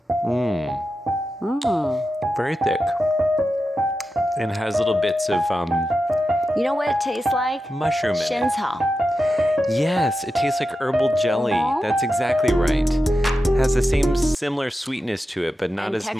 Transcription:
0.10 grand piano F5
0.29 grand piano D#5
0.68 grand piano G#5
1.06 grand piano G5
1.64 grand piano F5
1.84 grand piano D#5
2.22 grand piano G#5
2.61 grand piano G5
2.80 grand piano F5
3.00 grand piano D#5
3.19 grand piano D#5
3.38 grand piano C#5
3.77 grand piano G5
4.16 grand piano F5
4.74 grand piano D#5
4.93 grand piano D#5
5.32 grand piano G#5
5.71 grand piano G5
5.90 grand piano F5
6.10 grand piano D#5
6.29 grand piano F5
6.48 grand piano D#5
6.87 grand piano G#5
7.26 grand piano G5
7.84 grand piano F5
8.03 grand piano D#5
8.42 grand piano G#5
8.80 grand piano G5
9.00 grand piano F5
9.19 grand piano D#5
9.38 grand piano D#5
9.58 grand piano C#5
9.96 grand piano G5
10.35 grand piano F5
10.93 grand piano D#5
11.13 grand piano D#5
11.51 grand piano G#5
11.90 grand piano G5
12.09 grand piano F5
12.29 grand piano D#5
12.48 808-style bass F1, grand piano F4, closed hi-hat
12.68 grand piano D#4, closed hi-hat
12.87 closed hi-hat
13.06 808-style bass F1, grand piano G#4, closed hi-hat
13.26 clap, closed hi-hat
13.45 808-style bass F1, grand piano G4, closed hi-hat
13.64 closed hi-hat
13.84 closed hi-hat
13.93 808-style bass F1
14.03 grand piano F4, closed hi-hat
14.22 grand piano D#4, closed hi-hat

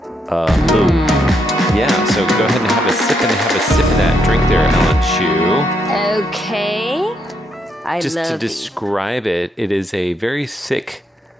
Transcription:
0.48 wobble bass D#1, string section D#3 F#3 A#3 F#4, kick, snare, riser
0.68 synth stab D#4 A#4 D#5, closed hi-hat
0.89 kick
1.09 wobble bass C#2, synth stab D#4 A#4 D#5, snare, closed hi-hat
1.29 string section G#3 B3, kick, snare
1.49 closed hi-hat
1.59 snare
1.69 kick
1.89 snare, closed hi-hat
2.09 string section B3, kick, snare
2.29 wobble bass B1, synth stab B3 F#4 B4, snare, closed hi-hat
2.50 detuned saw bass B1, kick, snare
2.70 synth stab A#3 F4 A#4, snare, closed hi-hat
2.90 string section C#3 F3 A#3 F4, kick, snare
3.00 snare
3.10 snare, closed hi-hat
3.20 snare
3.30 kick, snare
3.40 snare
3.50 snare, closed hi-hat
3.60 snare
3.70 wobble bass D#1, string section D#3 F#3 A#3 F#4, synth stab D#4 A#4 D#5, kick, crash, impact
4.71 snare
4.81 snare
4.91 kick

